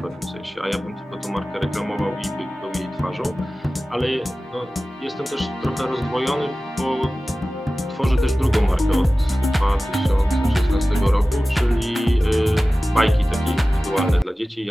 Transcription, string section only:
0, 0, Header, 1, 2, 480
1, 0, Start_track
1, 0, Key_signature, -3, "minor"
1, 0, Tempo, 504202
1, 1893, Time_signature, 4, 2, 24, 8
1, 13537, End_track
2, 0, Start_track
2, 0, Title_t, "String section"
2, 0, Program_c, 0, 48
2, 0, Note_on_c, 0, 48, 76
2, 0, Note_on_c, 0, 55, 69
2, 0, Note_on_c, 0, 62, 67
2, 0, Note_on_c, 0, 63, 83
2, 3772, Note_off_c, 0, 55, 0
2, 3773, Note_off_c, 0, 62, 0
2, 3773, Note_off_c, 0, 63, 0
2, 3774, Note_off_c, 0, 48, 0
2, 3811, Note_on_c, 0, 58, 70
2, 3812, Note_on_c, 0, 67, 83
2, 3814, Note_on_c, 0, 65, 69
2, 3815, Note_on_c, 0, 51, 81
2, 7614, Note_off_c, 0, 58, 0
2, 7615, Note_off_c, 0, 67, 0
2, 7616, Note_off_c, 0, 51, 0
2, 7616, Note_off_c, 0, 65, 0
2, 7652, Note_on_c, 0, 48, 82
2, 7652, Note_on_c, 0, 62, 79
2, 7653, Note_on_c, 0, 55, 77
2, 7653, Note_on_c, 0, 63, 92
2, 11454, Note_off_c, 0, 48, 0
2, 11454, Note_off_c, 0, 62, 0
2, 11455, Note_off_c, 0, 55, 0
2, 11455, Note_off_c, 0, 63, 0
2, 11491, Note_on_c, 0, 51, 86
2, 11491, Note_on_c, 0, 65, 78
2, 11492, Note_on_c, 0, 67, 95
2, 11493, Note_on_c, 0, 58, 77
2, 13537, Note_off_c, 0, 51, 0
2, 13537, Note_off_c, 0, 58, 0
2, 13537, Note_off_c, 0, 65, 0
2, 13537, Note_off_c, 0, 67, 0
2, 13537, End_track
0, 0, End_of_file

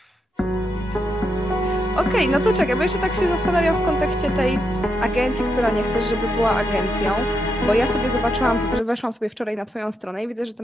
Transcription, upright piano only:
0, 0, Header, 1, 2, 480
1, 0, Start_track
1, 0, Key_signature, 5, "minor"
1, 0, Tempo, 555556
1, 340, Time_signature, 4, 2, 24, 8
1, 7608, End_track
2, 0, Start_track
2, 0, Title_t, "Upright piano"
2, 0, Program_c, 0, 0
2, 337, Note_on_c, 0, 54, 70
2, 475, Note_off_c, 0, 54, 0
2, 514, Control_c, 0, 64, 127
2, 820, Note_on_c, 0, 56, 56
2, 1048, Note_off_c, 0, 56, 0
2, 1056, Note_on_c, 0, 54, 60
2, 1286, Note_off_c, 0, 54, 0
2, 1299, Note_on_c, 0, 66, 63
2, 1527, Note_off_c, 0, 66, 0
2, 1778, Note_on_c, 0, 54, 64
2, 2007, Note_off_c, 0, 54, 0
2, 2022, Note_on_c, 0, 54, 55
2, 2245, Note_off_c, 0, 54, 0
2, 2258, Note_on_c, 0, 54, 78
2, 2396, Note_off_c, 0, 54, 0
2, 2739, Note_on_c, 0, 56, 57
2, 2968, Note_off_c, 0, 56, 0
2, 2980, Note_on_c, 0, 54, 63
2, 3208, Note_off_c, 0, 54, 0
2, 3222, Note_on_c, 0, 66, 66
2, 3449, Note_off_c, 0, 66, 0
2, 3699, Note_on_c, 0, 54, 58
2, 3927, Note_off_c, 0, 54, 0
2, 3940, Note_on_c, 0, 54, 58
2, 4168, Note_off_c, 0, 54, 0
2, 4177, Note_on_c, 0, 56, 82
2, 4190, Control_c, 0, 64, 0
2, 4315, Note_off_c, 0, 56, 0
2, 4338, Control_c, 0, 64, 127
2, 4657, Note_on_c, 0, 59, 59
2, 4887, Note_off_c, 0, 59, 0
2, 4900, Note_on_c, 0, 56, 66
2, 5128, Note_off_c, 0, 56, 0
2, 5138, Note_on_c, 0, 68, 65
2, 5367, Note_off_c, 0, 68, 0
2, 5617, Note_on_c, 0, 56, 65
2, 5843, Note_off_c, 0, 56, 0
2, 5856, Note_on_c, 0, 56, 60
2, 6084, Note_off_c, 0, 56, 0
2, 6097, Note_on_c, 0, 56, 79
2, 6235, Note_off_c, 0, 56, 0
2, 6578, Note_on_c, 0, 59, 59
2, 6807, Note_off_c, 0, 59, 0
2, 6816, Note_on_c, 0, 56, 66
2, 7046, Note_off_c, 0, 56, 0
2, 7056, Note_on_c, 0, 68, 65
2, 7286, Note_off_c, 0, 68, 0
2, 7293, Note_on_c, 0, 64, 58
2, 7434, Note_off_c, 0, 64, 0
2, 7534, Note_on_c, 0, 59, 65
2, 7608, Note_off_c, 0, 59, 0
2, 7608, End_track
0, 0, End_of_file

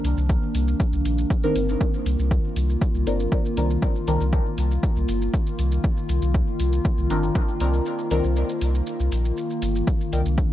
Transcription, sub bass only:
0, 0, Header, 1, 2, 480
1, 0, Start_track
1, 0, Key_signature, -3, "minor"
1, 0, Tempo, 504202
1, 1721, Time_signature, 4, 2, 24, 8
1, 10018, End_track
2, 0, Start_track
2, 0, Title_t, "Sub bass"
2, 0, Program_c, 0, 38
2, 39, Note_on_c, 0, 36, 99
2, 138, Note_off_c, 0, 36, 0
2, 164, Note_on_c, 0, 36, 95
2, 351, Note_off_c, 0, 36, 0
2, 520, Note_on_c, 0, 36, 103
2, 710, Note_off_c, 0, 36, 0
2, 884, Note_on_c, 0, 36, 88
2, 975, Note_off_c, 0, 36, 0
2, 999, Note_on_c, 0, 34, 85
2, 1190, Note_off_c, 0, 34, 0
2, 1480, Note_on_c, 0, 31, 91
2, 1671, Note_off_c, 0, 31, 0
2, 1960, Note_on_c, 0, 36, 102
2, 2058, Note_off_c, 0, 36, 0
2, 2084, Note_on_c, 0, 36, 96
2, 2271, Note_off_c, 0, 36, 0
2, 2440, Note_on_c, 0, 36, 103
2, 2630, Note_off_c, 0, 36, 0
2, 2804, Note_on_c, 0, 36, 90
2, 2895, Note_off_c, 0, 36, 0
2, 2920, Note_on_c, 0, 31, 82
2, 3111, Note_off_c, 0, 31, 0
2, 3400, Note_on_c, 0, 36, 100
2, 3591, Note_off_c, 0, 36, 0
2, 3880, Note_on_c, 0, 36, 102
2, 3978, Note_off_c, 0, 36, 0
2, 4005, Note_on_c, 0, 36, 94
2, 4191, Note_off_c, 0, 36, 0
2, 4360, Note_on_c, 0, 36, 106
2, 4550, Note_off_c, 0, 36, 0
2, 4725, Note_on_c, 0, 36, 90
2, 4816, Note_off_c, 0, 36, 0
2, 4841, Note_on_c, 0, 31, 84
2, 5031, Note_off_c, 0, 31, 0
2, 5321, Note_on_c, 0, 36, 96
2, 5511, Note_off_c, 0, 36, 0
2, 5800, Note_on_c, 0, 36, 99
2, 5898, Note_off_c, 0, 36, 0
2, 5924, Note_on_c, 0, 36, 96
2, 6111, Note_off_c, 0, 36, 0
2, 6281, Note_on_c, 0, 36, 105
2, 6471, Note_off_c, 0, 36, 0
2, 6646, Note_on_c, 0, 36, 92
2, 6736, Note_off_c, 0, 36, 0
2, 6761, Note_on_c, 0, 31, 81
2, 6951, Note_off_c, 0, 31, 0
2, 7241, Note_on_c, 0, 36, 100
2, 7431, Note_off_c, 0, 36, 0
2, 7721, Note_on_c, 0, 36, 103
2, 7818, Note_off_c, 0, 36, 0
2, 7845, Note_on_c, 0, 36, 95
2, 8032, Note_off_c, 0, 36, 0
2, 8200, Note_on_c, 0, 36, 106
2, 8391, Note_off_c, 0, 36, 0
2, 8565, Note_on_c, 0, 36, 90
2, 8656, Note_off_c, 0, 36, 0
2, 8680, Note_on_c, 0, 34, 84
2, 8871, Note_off_c, 0, 34, 0
2, 9160, Note_on_c, 0, 31, 91
2, 9350, Note_off_c, 0, 31, 0
2, 9640, Note_on_c, 0, 36, 102
2, 9738, Note_off_c, 0, 36, 0
2, 9763, Note_on_c, 0, 36, 94
2, 9950, Note_off_c, 0, 36, 0
2, 10018, End_track
0, 0, End_of_file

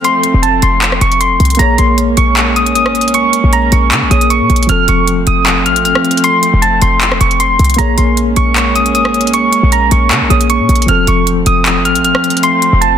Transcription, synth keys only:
0, 0, Header, 1, 2, 480
1, 0, Start_track
1, 0, Key_signature, -5, "minor"
1, 0, Tempo, 387097
1, 56, Time_signature, 4, 2, 24, 8
1, 16084, End_track
2, 0, Start_track
2, 0, Title_t, "Synth keys"
2, 0, Program_c, 0, 88
2, 58, Note_on_c, 0, 84, 101
2, 509, Note_off_c, 0, 84, 0
2, 528, Note_on_c, 0, 81, 91
2, 753, Note_off_c, 0, 81, 0
2, 778, Note_on_c, 0, 84, 84
2, 1228, Note_off_c, 0, 84, 0
2, 1258, Note_on_c, 0, 85, 90
2, 1479, Note_off_c, 0, 85, 0
2, 1496, Note_on_c, 0, 84, 82
2, 1947, Note_off_c, 0, 84, 0
2, 1972, Note_on_c, 0, 82, 93
2, 2196, Note_off_c, 0, 82, 0
2, 2213, Note_on_c, 0, 84, 73
2, 2436, Note_off_c, 0, 84, 0
2, 2695, Note_on_c, 0, 85, 93
2, 3147, Note_off_c, 0, 85, 0
2, 3176, Note_on_c, 0, 87, 80
2, 3398, Note_off_c, 0, 87, 0
2, 3416, Note_on_c, 0, 87, 88
2, 3867, Note_off_c, 0, 87, 0
2, 3899, Note_on_c, 0, 85, 100
2, 4349, Note_off_c, 0, 85, 0
2, 4378, Note_on_c, 0, 82, 91
2, 4599, Note_off_c, 0, 82, 0
2, 4620, Note_on_c, 0, 85, 74
2, 5069, Note_off_c, 0, 85, 0
2, 5094, Note_on_c, 0, 87, 84
2, 5317, Note_off_c, 0, 87, 0
2, 5336, Note_on_c, 0, 85, 86
2, 5788, Note_off_c, 0, 85, 0
2, 5821, Note_on_c, 0, 89, 100
2, 6040, Note_off_c, 0, 89, 0
2, 6061, Note_on_c, 0, 85, 82
2, 6280, Note_off_c, 0, 85, 0
2, 6539, Note_on_c, 0, 87, 89
2, 6989, Note_off_c, 0, 87, 0
2, 7017, Note_on_c, 0, 89, 79
2, 7238, Note_off_c, 0, 89, 0
2, 7258, Note_on_c, 0, 89, 77
2, 7708, Note_off_c, 0, 89, 0
2, 7739, Note_on_c, 0, 84, 105
2, 8189, Note_off_c, 0, 84, 0
2, 8208, Note_on_c, 0, 81, 94
2, 8434, Note_off_c, 0, 81, 0
2, 8458, Note_on_c, 0, 84, 82
2, 8908, Note_off_c, 0, 84, 0
2, 8938, Note_on_c, 0, 85, 88
2, 9159, Note_off_c, 0, 85, 0
2, 9176, Note_on_c, 0, 84, 84
2, 9627, Note_off_c, 0, 84, 0
2, 9652, Note_on_c, 0, 82, 96
2, 9875, Note_off_c, 0, 82, 0
2, 9893, Note_on_c, 0, 84, 72
2, 10116, Note_off_c, 0, 84, 0
2, 10374, Note_on_c, 0, 85, 92
2, 10827, Note_off_c, 0, 85, 0
2, 10856, Note_on_c, 0, 87, 83
2, 11078, Note_off_c, 0, 87, 0
2, 11096, Note_on_c, 0, 87, 86
2, 11548, Note_off_c, 0, 87, 0
2, 11579, Note_on_c, 0, 85, 99
2, 12029, Note_off_c, 0, 85, 0
2, 12058, Note_on_c, 0, 82, 90
2, 12279, Note_off_c, 0, 82, 0
2, 12300, Note_on_c, 0, 85, 76
2, 12749, Note_off_c, 0, 85, 0
2, 12775, Note_on_c, 0, 87, 82
2, 12997, Note_off_c, 0, 87, 0
2, 13017, Note_on_c, 0, 85, 88
2, 13468, Note_off_c, 0, 85, 0
2, 13500, Note_on_c, 0, 89, 100
2, 13720, Note_off_c, 0, 89, 0
2, 13742, Note_on_c, 0, 85, 82
2, 13961, Note_off_c, 0, 85, 0
2, 14219, Note_on_c, 0, 87, 87
2, 14669, Note_off_c, 0, 87, 0
2, 14697, Note_on_c, 0, 89, 76
2, 14918, Note_off_c, 0, 89, 0
2, 14938, Note_on_c, 0, 89, 80
2, 15389, Note_off_c, 0, 89, 0
2, 15419, Note_on_c, 0, 84, 99
2, 15869, Note_off_c, 0, 84, 0
2, 15888, Note_on_c, 0, 81, 93
2, 16084, Note_off_c, 0, 81, 0
2, 16084, End_track
0, 0, End_of_file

